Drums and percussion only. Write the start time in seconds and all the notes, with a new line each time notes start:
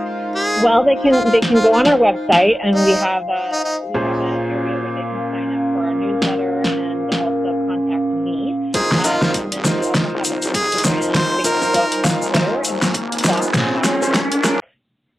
1.42 snare
1.85 snare
2.32 snare
6.22 snare
6.64 snare
7.12 snare
8.74 kick, closed hi-hat, shaker
8.92 snare
9.04 closed hi-hat, shaker
9.22 snare, shaker
9.34 kick, closed hi-hat, shaker
9.52 closed hi-hat
9.65 snare, shaker
9.83 shaker
9.94 kick, snare, closed hi-hat, shaker
10.24 closed hi-hat, shaker
10.42 closed hi-hat, shaker
10.54 kick, closed hi-hat, shaker
10.72 closed hi-hat
10.78 closed hi-hat
10.84 snare, closed hi-hat, shaker
11.02 shaker
11.14 kick, snare, closed hi-hat, shaker
11.44 closed hi-hat, shaker
11.62 shaker
11.74 kick, closed hi-hat, shaker
11.92 closed hi-hat
12.04 snare, shaker
12.22 shaker
12.34 kick, snare, closed hi-hat, shaker
12.64 closed hi-hat, shaker
12.82 snare, closed hi-hat, shaker
12.94 kick, closed hi-hat, shaker
13.12 closed hi-hat
13.18 closed hi-hat
13.24 snare, closed hi-hat, shaker
13.29 closed hi-hat
13.33 closed hi-hat
13.37 closed hi-hat
13.42 shaker
13.54 kick, snare, closed hi-hat, shaker
13.84 snare, closed hi-hat, shaker
14.02 shaker
14.14 kick, snare, closed hi-hat, shaker
14.32 closed hi-hat
14.44 snare, shaker